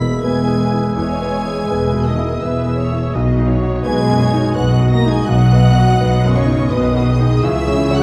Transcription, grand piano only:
0.00 0.92 E2 soft
0.00 0.13 B2 soft
0.00 0.24 B3 medium
0.00 0.71 E4 soft
0.00 0.47 G#4 soft
0.24 0.63 B3 soft
0.47 0.86 G#4 soft
0.71 1.11 E4 soft
0.96 3.10 E2 medium
1.22 1.60 B3 soft
1.46 1.85 G#4 soft
1.71 2.09 B3 medium
1.94 2.32 B2 soft
2.19 2.57 E4 medium
2.43 2.81 B3 soft
2.66 3.04 G#4 soft
2.92 3.15 E4 soft
3.15 5.25 B1 medium
3.38 3.76 D#4 soft
3.62 4.00 F#4 soft
3.85 4.24 B3 medium
4.09 4.47 F#2 soft
4.33 4.71 D#4 medium
4.55 4.94 B3 medium
4.80 5.18 F#4 medium
5.05 5.43 D#4 medium
5.28 7.40 B1 medium
5.53 5.91 B3 soft
5.78 6.15 F#4 medium
6.01 6.39 B3 medium
6.24 6.62 F#2 medium
6.46 6.85 D#4 medium
6.72 7.10 B3 medium
6.96 7.34 F#4 medium
7.19 7.44 D#4 medium
7.43 8.02 C#2 medium
7.68 8.02 C#4 medium
7.91 8.02 C#5 medium

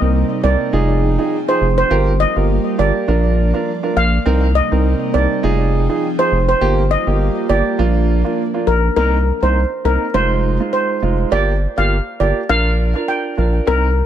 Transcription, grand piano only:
0.01 0.40 C4 medium
0.01 0.40 D#4 medium
0.01 0.41 A#4 medium
0.43 0.71 C4 medium
0.43 0.71 D#4 medium
0.43 0.71 A#4 medium
0.73 1.15 D#4 medium
0.73 1.15 F4 medium
0.73 1.15 G#4 loud
1.18 1.35 D#4 medium
1.18 1.35 F4 medium
1.18 1.36 G#4 medium
1.48 1.65 D#4 medium
1.48 1.65 F4 medium
1.48 1.65 G#4 medium
1.90 2.10 F4 loud
1.90 2.10 G4 medium
1.90 2.10 A#4 loud
2.36 2.76 F4 medium
2.36 2.76 G4 medium
2.36 2.76 A#4 medium
2.78 3.06 F4 medium
2.78 3.06 G4 medium
2.78 3.06 A#4 medium
3.08 3.50 D4 medium
3.08 3.50 F4 medium
3.08 3.50 A#4 loud
3.54 3.71 D4 medium
3.54 3.71 F4 medium
3.54 3.71 A#4 medium
3.83 4.00 D4 medium
3.83 4.00 F4 medium
3.83 4.00 A#4 medium
4.26 4.45 C4 loud
4.26 4.45 D#4 medium
4.26 4.45 A#4 loud
4.72 5.11 C4 medium
4.72 5.11 D#4 medium
4.72 5.11 A#4 medium
5.14 5.41 C4 medium
5.14 5.42 D#4 medium
5.14 5.42 A#4 medium
5.43 5.85 D#4 loud
5.43 5.86 F4 medium
5.43 5.86 G#4 loud
5.89 6.06 D#4 medium
5.89 6.06 F4 medium
5.89 6.06 G#4 medium
6.19 6.35 D#4 medium
6.19 6.35 F4 medium
6.19 6.36 G#4 medium
6.61 6.80 A#3 loud
6.61 6.81 F4 medium
6.61 6.81 G4 loud
7.07 7.46 A#3 medium
7.07 7.46 F4 medium
7.07 7.46 G4 medium
7.49 7.77 A#3 medium
7.49 7.77 F4 medium
7.49 7.77 G4 medium
7.78 8.21 A#3 medium
7.78 8.21 D4 medium
7.78 8.21 F4 loud
8.24 8.41 A#3 medium
8.24 8.41 D4 medium
8.24 8.41 F4 medium
8.54 8.71 A#3 medium
8.54 8.71 D4 medium
8.54 8.71 F4 medium
8.96 9.16 A#3 loud
8.96 9.16 C4 medium
8.96 9.16 D#4 loud
9.42 9.59 A#3 medium
9.42 9.59 C4 medium
9.42 9.59 D#4 medium
9.84 10.04 A#3 medium
9.84 10.04 C4 medium
9.84 10.04 D#4 medium
10.14 10.56 G#3 medium
10.14 10.56 D#4 medium
10.14 10.56 F4 loud
10.60 10.99 G#3 medium
10.60 10.99 D#4 medium
10.60 11.00 F4 medium
11.02 11.30 G#3 medium
11.02 11.30 D#4 medium
11.02 11.30 F4 medium
11.31 11.51 A#3 medium
11.31 11.51 F4 medium
11.31 11.51 G4 loud
11.77 11.94 A#3 medium
11.77 11.94 F4 medium
11.77 11.94 G4 medium
12.20 12.39 A#3 medium
12.20 12.39 F4 medium
12.20 12.40 G4 medium
12.49 12.91 D4 medium
12.49 12.91 F4 medium
12.49 12.92 A#4 loud
12.95 13.35 D4 medium
12.95 13.35 F4 medium
12.95 13.35 A#4 medium
13.37 13.65 D4 medium
13.37 13.65 F4 medium
13.37 13.65 A#4 medium
13.67 13.86 C4 medium
13.67 13.86 D#4 medium
13.67 13.87 A#4 loud

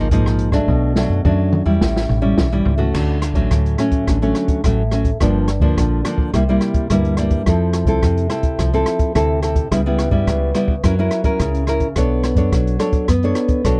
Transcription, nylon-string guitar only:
0.12 0.66 G#2 medium
0.12 0.50 F3 medium
0.12 0.50 A#3 medium
0.12 0.50 D#4 medium
0.53 0.91 F#3 medium
0.53 0.92 A3 medium
0.53 0.92 D4 medium
0.69 1.22 B2 medium
0.96 1.20 F#3 soft
0.96 1.20 A3 medium
0.96 1.21 D4 medium
1.25 1.79 F#2 medium
1.25 1.63 F#3 soft
1.25 1.63 A3 medium
1.25 1.63 D4 medium
1.66 2.19 G3 medium
1.66 2.19 C#4 medium
1.66 2.19 E4 medium
1.81 2.35 A2 medium
2.22 2.47 G3 medium
2.22 2.47 C#4 medium
2.22 2.47 E4 medium
2.38 2.92 E3 medium
2.52 2.76 G3 medium
2.52 2.76 C#4 medium
2.52 2.77 E4 medium
2.78 3.17 A3 medium
2.78 3.17 C#4 medium
2.78 3.17 F#4 medium
2.94 3.48 D3 soft
3.35 3.74 F#3 soft
3.35 3.74 A3 medium
3.35 3.74 C#4 medium
3.51 4.05 A2 soft
3.79 4.17 F#3 medium
3.79 4.17 A3 medium
3.79 4.17 C#4 medium
4.08 4.62 D3 medium
4.22 4.60 F#3 medium
4.22 4.60 A3 medium
4.22 4.60 C#4 medium
4.65 5.18 A2 medium
4.65 4.81 F#3 medium
4.65 4.82 A3 medium
4.65 4.82 C#4 medium
4.92 5.09 F#3 soft
4.92 5.09 A3 medium
4.92 5.10 C#4 medium
5.21 5.75 G2 medium
5.21 5.48 F3 medium
5.21 5.48 A#3 soft
5.21 5.48 D4 medium
5.61 6.00 F3 medium
5.61 6.00 A#3 medium
5.61 6.01 D4 medium
5.78 6.31 D3 soft
6.05 6.31 F3 medium
6.05 6.31 A#3 soft
6.05 6.32 D4 medium
6.34 6.88 C3 medium
6.34 6.42 G3 soft
6.34 6.43 A#3 medium
6.34 6.43 E4 medium
6.49 6.86 G3 medium
6.49 6.87 A#3 medium
6.49 6.87 E4 medium
6.90 7.44 G2 medium
6.90 7.14 G3 medium
6.90 7.14 A#3 medium
6.90 7.15 E4 medium
7.18 7.42 G3 medium
7.18 7.42 A#3 medium
7.18 7.42 E4 medium
7.47 8.00 F3 medium
7.47 7.85 C4 medium
7.47 7.85 E4 soft
7.47 7.85 A4 soft
7.87 8.26 C4 medium
7.87 8.26 E4 medium
7.87 8.26 A4 medium
8.03 8.56 C3 soft
8.30 8.68 C4 medium
8.30 8.68 E4 soft
8.30 8.68 A4 medium
8.59 9.13 F3 medium
8.74 9.11 C4 medium
8.74 9.11 E4 medium
8.74 9.12 A4 medium
9.15 9.69 C3 medium
9.15 9.39 C4 medium
9.15 9.39 E4 medium
9.15 9.39 A4 medium
9.42 9.67 C4 soft
9.42 9.67 E4 medium
9.42 9.67 A4 soft
9.71 10.25 C#3 medium
9.71 9.80 G3 medium
9.71 9.80 B3 medium
9.71 9.80 E4 medium
9.86 10.10 G3 medium
9.86 10.10 B3 medium
9.86 10.10 E4 medium
10.11 10.50 G3 medium
10.11 10.51 B3 medium
10.11 10.51 E4 medium
10.28 10.81 C#3 soft
10.54 10.73 G3 medium
10.54 10.74 B3 medium
10.54 10.74 E4 medium
10.84 11.38 F#3 medium
10.84 10.94 C#4 medium
10.84 10.94 E4 soft
10.84 10.94 A#4 medium
10.99 11.22 C#4 medium
10.99 11.22 E4 medium
10.99 11.23 A#4 medium
11.24 11.63 C#4 medium
11.24 11.63 E4 medium
11.24 11.63 A#4 medium
11.41 11.94 C#3 medium
11.68 11.86 C#4 soft
11.68 11.86 E4 soft
11.68 11.87 A#4 medium
11.97 12.50 B3 medium
11.97 12.34 D4 medium
11.97 12.35 A4 soft
11.97 12.35 C#5 medium
12.37 12.75 D4 medium
12.37 12.76 A4 soft
12.37 12.76 C#5 medium
12.53 13.06 F#3 soft
12.79 13.06 D4 medium
12.79 13.07 A4 medium
12.79 13.07 C#5 medium
13.09 13.62 B3 medium
13.24 13.61 D4 medium
13.24 13.61 A4 medium
13.24 13.61 C#5 medium
13.65 13.79 F#3 medium
13.65 13.79 D4 medium
13.65 13.79 A4 medium
13.65 13.79 C#5 medium

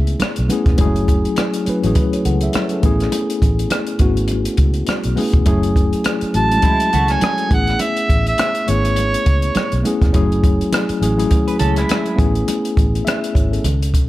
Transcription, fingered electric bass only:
0.00 0.14 C#2 medium
0.22 muted fingered electric bass stroke soft
0.39 0.48 B1 medium
0.66 0.76 E1 medium
0.79 1.25 F#1 medium
1.67 muted fingered electric bass stroke soft
1.84 1.94 A1 medium
2.25 2.48 C#2 medium
2.83 3.07 A1 medium
3.42 3.65 A1 medium
4.00 4.46 G#1 medium
4.58 4.82 C#2 medium
4.88 muted fingered electric bass stroke soft
5.05 5.15 B1 medium
5.34 5.44 E1 medium
5.47 5.93 F#1 medium
6.22 muted fingered electric bass stroke soft
6.35 6.58 A1 medium
6.94 7.17 C#2 medium
7.51 7.74 A1 medium
8.10 8.33 A1 medium
8.69 9.14 G#1 medium
9.27 9.50 C#2 medium
9.56 muted fingered electric bass stroke soft
9.73 9.83 B1 medium
10.01 10.11 E1 medium
10.15 10.61 F#1 loud
10.90 muted fingered electric bass stroke soft
11.02 11.25 A1 medium
11.61 11.83 C#2 medium
12.19 12.42 A1 medium
12.77 13.00 A1 medium
13.35 13.58 G#1 medium
13.64 13.94 C#2 loud
13.94 14.09 B1 medium

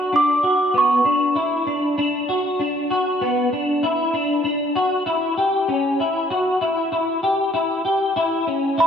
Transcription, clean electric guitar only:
0.00 0.12 F#4 medium
0.13 0.43 D4 medium
0.43 0.74 F#4 medium
0.74 1.04 B3 medium
1.05 1.36 D4 medium
1.35 1.67 E4 medium
1.67 1.97 D4 medium
1.98 2.29 D4 medium
2.29 2.60 F#4 medium
2.59 2.90 D4 medium
2.90 3.21 F#4 medium
3.21 3.52 B3 medium
3.52 3.83 D4 medium
3.83 4.14 E4 medium
4.14 4.43 D4 medium
4.44 4.75 D4 medium
4.76 5.06 F#4 medium
5.06 5.37 E4 medium
5.37 5.69 G4 medium
5.68 5.99 C#4 medium
6.00 6.30 E4 medium
6.30 6.61 F#4 medium
6.61 6.91 E4 medium
6.92 7.23 E4 medium
7.23 7.53 G4 medium
7.54 7.84 E4 medium
7.85 8.16 G4 medium
8.16 8.47 E4 medium
8.47 8.78 C#4 medium
8.78 8.87 E4 medium

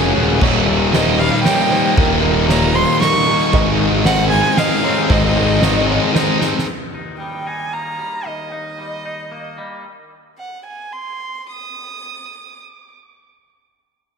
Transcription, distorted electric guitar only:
0.00 0.40 G#3 medium
0.00 0.42 C#4 medium
0.00 0.40 F#4 medium
0.00 0.41 G#4 medium
0.42 0.92 D#2 loud
0.42 0.92 A#2 loud
0.42 0.94 D#3 loud
0.42 0.94 G3 loud
0.42 0.94 A#3 loud
0.42 0.94 D#4 loud
0.93 1.45 D#2 loud
0.93 1.45 A#2 loud
0.93 1.20 D#3 loud
0.93 1.19 G3 loud
0.93 1.19 A#3 loud
0.93 1.19 D#4 loud
1.19 1.43 D#3 medium
1.19 1.44 G3 medium
1.19 1.44 A#3 medium
1.19 1.46 D#4 medium
1.44 1.95 D#3 medium
1.44 1.96 G3 medium
1.44 1.96 A#3 medium
1.44 1.97 D#4 medium
1.95 2.46 D#2 loud
1.95 2.47 A#2 loud
1.95 2.48 D#3 loud
1.95 2.48 G3 loud
1.95 2.48 A#3 loud
1.95 2.49 D#4 loud
2.48 3.00 D#2 loud
2.48 3.01 A#2 loud
2.48 2.75 D#3 loud
2.48 2.74 G3 loud
2.48 2.74 A#3 loud
2.48 2.74 D#4 loud
2.74 2.99 D#3 medium
2.74 2.99 G3 medium
2.74 3.00 A#3 medium
2.74 3.01 D#4 medium
3.00 3.51 D#3 medium
3.00 3.51 G3 medium
3.00 3.52 A#3 medium
3.00 3.55 D#4 medium
3.53 4.04 G#2 loud
3.53 4.04 D#3 loud
3.53 4.06 G#3 loud
3.53 4.06 C4 loud
3.53 4.06 D#4 loud
4.05 4.57 G#2 loud
4.05 4.56 D#3 loud
4.05 4.32 G#3 loud
4.05 4.31 C4 loud
4.05 4.31 D#4 loud
4.32 4.57 G#3 medium
4.32 4.58 C4 medium
4.32 4.59 D#4 medium
4.58 5.09 D#3 medium
4.58 5.09 G#3 medium
4.58 5.10 C4 loud
4.58 5.10 D#4 loud
5.09 5.60 G#2 loud
5.09 5.61 D#3 loud
5.09 5.61 G#3 loud
5.09 5.62 C4 loud
5.09 5.62 D#4 loud
5.61 6.14 G#2 loud
5.61 6.12 D#3 loud
5.61 5.89 G#3 loud
5.61 5.88 C4 loud
5.61 5.86 D#4 loud
5.88 6.13 G#3 medium
5.88 6.13 C4 medium
5.88 6.13 D#4 medium
6.13 6.65 D#3 medium
6.13 6.65 G#3 medium
6.13 6.66 C4 medium
6.13 6.66 D#4 loud

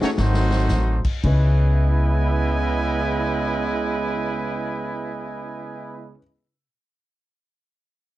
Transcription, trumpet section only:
0.02 0.10 A3 medium
0.02 0.09 D#4 medium
0.02 0.09 F#4 medium
0.02 0.09 C#5 loud
0.18 1.02 A3 loud
0.18 1.02 D#4 loud
0.18 1.01 F#4 loud
0.18 1.02 C5 loud
1.25 6.15 E4 medium
1.25 6.15 B4 medium
1.25 6.15 D#5 medium
1.25 6.15 G#5 medium

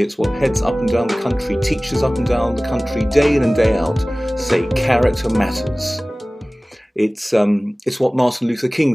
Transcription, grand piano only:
0.24 0.41 B3 medium
0.24 0.41 B4 loud
0.45 0.63 A3 medium
0.45 0.62 A4 medium
0.67 0.97 B3 medium
0.67 0.97 B4 medium
0.99 1.08 A3 medium
0.99 1.07 A4 medium
1.09 1.26 G3 medium
1.09 1.26 G4 medium
1.31 1.48 B3 medium
1.31 1.47 B4 medium
1.52 1.69 G3 medium
1.52 1.69 G4 medium
1.94 2.12 A3 medium
1.94 2.11 A4 loud
2.16 2.33 B3 medium
2.16 2.32 B4 medium
2.37 2.67 C4 medium
2.37 2.67 C5 medium
2.69 2.86 B3 medium
2.69 2.86 B4 medium
2.90 3.07 C4 medium
2.90 3.07 C5 medium
3.11 3.42 E4 medium
3.11 3.41 E5 medium
3.43 3.61 D#4 medium
3.43 3.60 D#5 loud
3.64 3.82 B3 loud
3.64 3.81 B4 loud
3.86 4.03 A3 medium
3.86 4.02 A4 medium
4.07 4.38 C4 medium
4.07 4.37 C5 medium
4.39 4.48 B3 medium
4.39 4.48 B4 medium
4.50 4.67 A3 medium
4.50 4.67 A4 medium
4.71 4.88 C4 medium
4.71 4.88 C5 medium
4.92 5.09 A3 medium
4.92 5.09 A4 medium
5.35 5.52 B3 loud
5.35 5.51 B4 loud
5.56 5.73 C4 medium
5.56 5.73 C5 medium
5.77 6.08 D#4 medium
5.77 6.07 D#5 medium
6.09 6.18 B3 medium
6.09 6.17 B4 medium
6.20 6.60 A3 medium
6.20 6.60 A4 medium
6.63 7.03 B3 medium
6.63 7.02 B4 medium

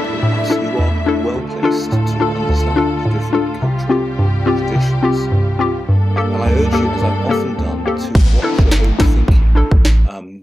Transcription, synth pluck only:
0.23 0.65 A2 medium
0.50 0.62 D4 medium
0.50 0.63 E4 medium
0.50 0.63 A4 medium
0.79 1.22 E2 medium
1.06 1.19 D4 medium
1.06 1.19 E4 medium
1.06 1.20 A4 medium
1.36 1.78 D2 medium
1.63 1.75 D4 medium
1.63 1.76 F4 medium
1.63 1.77 A4 loud
1.92 2.35 A2 medium
2.20 2.32 D4 medium
2.20 2.33 F4 medium
2.20 2.33 A4 medium
2.49 2.92 D2 medium
2.76 2.89 D4 medium
2.76 2.89 F4 medium
2.76 2.90 A4 medium
3.05 3.48 A2 medium
3.33 3.45 D4 medium
3.33 3.46 F4 medium
3.33 3.46 A4 medium
3.62 4.05 C3 medium
3.89 4.02 C4 medium
3.89 4.02 F4 medium
3.89 4.03 G4 medium
4.19 4.61 G2 medium
4.46 4.58 C4 medium
4.46 4.59 F4 medium
4.46 4.59 G4 medium
4.75 5.18 C3 medium
5.03 5.15 C4 medium
5.03 5.16 F4 medium
5.03 5.16 G4 medium
5.32 5.75 G2 medium
5.59 5.72 C4 medium
5.59 5.72 F4 medium
5.59 5.73 G4 loud
5.89 6.31 G2 medium
6.16 6.28 A#3 medium
6.16 6.29 G4 medium
6.16 6.29 A4 medium
6.45 6.88 D2 medium
6.73 6.85 A#3 medium
6.73 6.85 G4 medium
6.73 6.86 A4 loud
7.02 7.44 G2 medium
7.29 7.42 A#3 medium
7.29 7.42 G4 medium
7.29 7.42 A4 medium
7.58 8.01 D2 medium
7.86 7.98 A#3 medium
7.86 7.99 G4 medium
7.86 7.99 A4 loud
8.42 8.55 D4 medium
8.42 8.55 E4 medium
8.42 8.56 A4 loud
8.99 9.11 D4 medium
8.99 9.12 E4 medium
8.99 9.12 A4 loud
9.55 9.68 D4 medium
9.55 9.68 E4 medium
9.55 9.69 A4 medium

